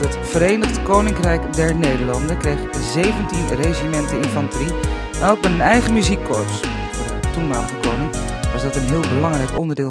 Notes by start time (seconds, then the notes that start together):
Already playing: B3 C#4 D#4
0.03 B1 B3 C#4 D#4 F#4 A#4, kick, closed hi-hat
0.33 B1 G#4, open hi-hat
0.49 closed hi-hat
0.64 B1 F#4, snare, closed hi-hat
0.93 B1 B3 C#4 D#4 B4, open hi-hat
1.09 closed hi-hat
1.23 B1, kick, closed hi-hat
1.54 B1, open hi-hat
1.69 closed hi-hat
1.84 F#1 G#4, snare, closed hi-hat
2.14 B1, open hi-hat
2.28 B1, closed hi-hat
2.43 G#1 G#3 A#3 B3 D#4 F#4 G#4 A#5, kick, closed hi-hat
2.73 G#1, open hi-hat
2.89 closed hi-hat
3.03 G#1, snare, closed hi-hat
3.33 G#1 B3 D#4 A#4 B4, open hi-hat
3.49 closed hi-hat
3.63 G#1 C#5, kick, closed hi-hat
3.94 G#1, open hi-hat
4.08 closed hi-hat
4.23 G#2 C#5, snare, closed hi-hat
4.53 G#1 B4, open hi-hat
4.69 G#1, closed hi-hat
4.83 G#1 A#3 B3 D#4 G#4 A#4, kick, closed hi-hat
5.13 G#1 G#4, open hi-hat
5.29 closed hi-hat
5.43 G#1 F#4, snare, closed hi-hat
5.73 G#1 B3 D#4 A#4 B4, open hi-hat
5.89 closed hi-hat
6.03 G#1, kick, closed hi-hat
6.33 G#2, open hi-hat
6.49 closed hi-hat
6.63 G#1 G#4, snare, closed hi-hat
6.78 A#3 B3 D#4 G#4
6.93 G#1 G#4, open hi-hat
7.08 G#1, closed hi-hat
7.23 F#1 A#2 A#3 C#4 F#4 A#4, kick, closed hi-hat
7.53 F#1, open hi-hat
7.69 closed hi-hat
7.83 F#1, snare, closed hi-hat
8.13 F#1 A#3 C#4 F#4 D#5, open hi-hat
8.28 closed hi-hat
8.43 F#1 C#5, kick, closed hi-hat
8.73 F#1, open hi-hat
8.88 closed hi-hat
9.03 F#2, snare, closed hi-hat
9.33 F#1 B4, open hi-hat
9.48 F#1, closed hi-hat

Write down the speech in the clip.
het Verenigd Koninkrijk der Nederlanden kreeg 17 regimenten infanterie en ook met een eigen muziekkorps. Voor de toenmalige koning was dat een heel belangrijk onderdeel